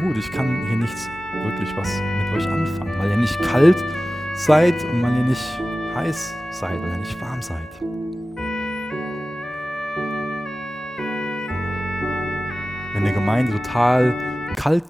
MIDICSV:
0, 0, Header, 1, 3, 480
1, 0, Start_track
1, 0, Key_signature, 2, "major"
1, 0, Tempo, 1011804
1, 872, Time_signature, 3, 2, 24, 8
1, 1358, Tempo, 1067616
1, 1838, Tempo, 1111111
1, 3758, Tempo, 1069519
1, 4238, Tempo, 1022147
1, 5678, Tempo, 998336
1, 6659, End_track
2, 0, Start_track
2, 0, Title_t, "Oboe"
2, 0, Program_c, 0, 68
2, 0, Note_on_c, 0, 66, 58
2, 388, Note_on_c, 0, 69, 62
2, 395, Note_off_c, 0, 66, 0
2, 873, Note_on_c, 0, 71, 68
2, 880, Note_off_c, 0, 69, 0
2, 1120, Note_on_c, 0, 76, 60
2, 1127, Note_off_c, 0, 71, 0
2, 1275, Note_off_c, 0, 76, 0
2, 1360, Note_on_c, 0, 74, 72
2, 1844, Note_on_c, 0, 73, 62
2, 1850, Note_off_c, 0, 74, 0
2, 2071, Note_on_c, 0, 71, 56
2, 2078, Note_off_c, 0, 73, 0
2, 2310, Note_off_c, 0, 71, 0
2, 2313, Note_on_c, 0, 74, 59
2, 2801, Note_on_c, 0, 73, 47
2, 2808, Note_off_c, 0, 74, 0
2, 3520, Note_off_c, 0, 73, 0
2, 3756, Note_on_c, 0, 71, 61
2, 3995, Note_on_c, 0, 73, 48
2, 4002, Note_off_c, 0, 71, 0
2, 4230, Note_on_c, 0, 74, 66
2, 4237, Note_off_c, 0, 73, 0
2, 4712, Note_on_c, 0, 73, 59
2, 4719, Note_off_c, 0, 74, 0
2, 4961, Note_on_c, 0, 71, 57
2, 4968, Note_off_c, 0, 73, 0
2, 5191, Note_off_c, 0, 71, 0
2, 5194, Note_on_c, 0, 69, 66
2, 5677, Note_on_c, 0, 66, 61
2, 5684, Note_off_c, 0, 69, 0
2, 6154, Note_off_c, 0, 66, 0
2, 6157, Note_on_c, 0, 69, 66
2, 6626, Note_on_c, 0, 71, 65
2, 6633, Note_off_c, 0, 69, 0
2, 6659, Note_off_c, 0, 71, 0
2, 6659, End_track
3, 0, Start_track
3, 0, Title_t, "Grand piano"
3, 0, Program_c, 1, 0
3, 0, Control_c, 1, 64, 127
3, 0, Note_on_c, 1, 30, 38
3, 0, Note_on_c, 1, 54, 31
3, 0, Note_on_c, 1, 62, 29
3, 0, Note_on_c, 1, 69, 32
3, 135, Note_off_c, 1, 54, 0
3, 136, Note_off_c, 1, 62, 0
3, 137, Note_off_c, 1, 69, 0
3, 158, Note_on_c, 1, 54, 31
3, 162, Note_on_c, 1, 62, 33
3, 162, Note_on_c, 1, 69, 35
3, 612, Note_off_c, 1, 54, 0
3, 614, Note_off_c, 1, 62, 0
3, 614, Note_off_c, 1, 69, 0
3, 630, Note_on_c, 1, 54, 32
3, 633, Note_on_c, 1, 62, 31
3, 636, Note_on_c, 1, 69, 36
3, 853, Note_off_c, 1, 54, 0
3, 855, Note_off_c, 1, 62, 0
3, 856, Note_off_c, 1, 69, 0
3, 875, Note_on_c, 1, 31, 45
3, 880, Control_c, 1, 64, 0
3, 883, Note_off_c, 1, 30, 0
3, 959, Control_c, 1, 64, 127
3, 1110, Note_off_c, 1, 31, 0
3, 1117, Note_on_c, 1, 52, 35
3, 1121, Note_on_c, 1, 59, 35
3, 1121, Note_on_c, 1, 64, 37
3, 1578, Note_off_c, 1, 52, 0
3, 1579, Note_off_c, 1, 59, 0
3, 1580, Note_off_c, 1, 64, 0
3, 1596, Note_on_c, 1, 52, 36
3, 1598, Note_on_c, 1, 59, 36
3, 1599, Note_on_c, 1, 64, 36
3, 2056, Note_off_c, 1, 52, 0
3, 2057, Note_off_c, 1, 59, 0
3, 2058, Note_off_c, 1, 64, 0
3, 2077, Note_on_c, 1, 52, 29
3, 2080, Note_on_c, 1, 59, 28
3, 2081, Note_on_c, 1, 64, 29
3, 2296, Note_off_c, 1, 52, 0
3, 2297, Note_off_c, 1, 59, 0
3, 2298, Note_off_c, 1, 64, 0
3, 2313, Note_on_c, 1, 33, 36
3, 2318, Control_c, 1, 64, 0
3, 2403, Control_c, 1, 64, 127
3, 2547, Note_off_c, 1, 33, 0
3, 2555, Note_on_c, 1, 52, 26
3, 2556, Note_on_c, 1, 57, 26
3, 2558, Note_on_c, 1, 64, 29
3, 3018, Note_off_c, 1, 52, 0
3, 3018, Note_off_c, 1, 57, 0
3, 3019, Note_off_c, 1, 64, 0
3, 3035, Note_on_c, 1, 52, 26
3, 3036, Note_on_c, 1, 57, 26
3, 3037, Note_on_c, 1, 64, 28
3, 3500, Note_off_c, 1, 52, 0
3, 3500, Note_off_c, 1, 57, 0
3, 3501, Note_off_c, 1, 64, 0
3, 3514, Note_on_c, 1, 52, 24
3, 3516, Note_on_c, 1, 57, 23
3, 3516, Note_on_c, 1, 64, 25
3, 3739, Note_off_c, 1, 52, 0
3, 3740, Note_off_c, 1, 57, 0
3, 3740, Note_off_c, 1, 64, 0
3, 3759, Note_on_c, 1, 38, 39
3, 3765, Control_c, 1, 64, 0
3, 3846, Control_c, 1, 64, 127
3, 3993, Note_off_c, 1, 38, 0
3, 4000, Note_on_c, 1, 50, 28
3, 4002, Note_on_c, 1, 57, 27
3, 4005, Note_on_c, 1, 66, 31
3, 4463, Note_off_c, 1, 50, 0
3, 4464, Note_off_c, 1, 57, 0
3, 4465, Note_off_c, 1, 66, 0
3, 4481, Note_on_c, 1, 50, 29
3, 4482, Note_on_c, 1, 57, 30
3, 4483, Note_on_c, 1, 66, 34
3, 4940, Note_off_c, 1, 50, 0
3, 4941, Note_off_c, 1, 57, 0
3, 4941, Note_off_c, 1, 66, 0
3, 4959, Note_on_c, 1, 50, 30
3, 4959, Note_on_c, 1, 57, 29
3, 4962, Note_on_c, 1, 66, 32
3, 5182, Note_off_c, 1, 50, 0
3, 5183, Note_off_c, 1, 57, 0
3, 5184, Note_off_c, 1, 66, 0
3, 5203, Note_on_c, 1, 30, 44
3, 5210, Control_c, 1, 64, 0
3, 5300, Control_c, 1, 64, 127
3, 5436, Note_off_c, 1, 30, 0
3, 5443, Note_on_c, 1, 50, 33
3, 5445, Note_on_c, 1, 62, 33
3, 5447, Note_on_c, 1, 66, 36
3, 5899, Note_off_c, 1, 50, 0
3, 5899, Note_off_c, 1, 62, 0
3, 5901, Note_off_c, 1, 66, 0
3, 5919, Note_on_c, 1, 50, 34
3, 5921, Note_on_c, 1, 62, 35
3, 5923, Note_on_c, 1, 66, 40
3, 6377, Note_off_c, 1, 50, 0
3, 6378, Note_off_c, 1, 62, 0
3, 6380, Note_off_c, 1, 66, 0
3, 6400, Note_on_c, 1, 50, 34
3, 6404, Note_on_c, 1, 62, 33
3, 6404, Note_on_c, 1, 66, 35
3, 6620, Note_off_c, 1, 50, 0
3, 6622, Note_off_c, 1, 62, 0
3, 6622, Note_off_c, 1, 66, 0
3, 6639, Note_on_c, 1, 31, 45
3, 6644, Control_c, 1, 64, 0
3, 6659, Note_off_c, 1, 31, 0
3, 6659, End_track
0, 0, End_of_file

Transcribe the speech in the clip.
gut? Ich kann hier nichts wirklich was mit euch anfangen, weil ihr nicht kalt seid und weil ihr nicht heiß seid, weil ihr nicht warm seid. Wenn eine Gemeinde total kalt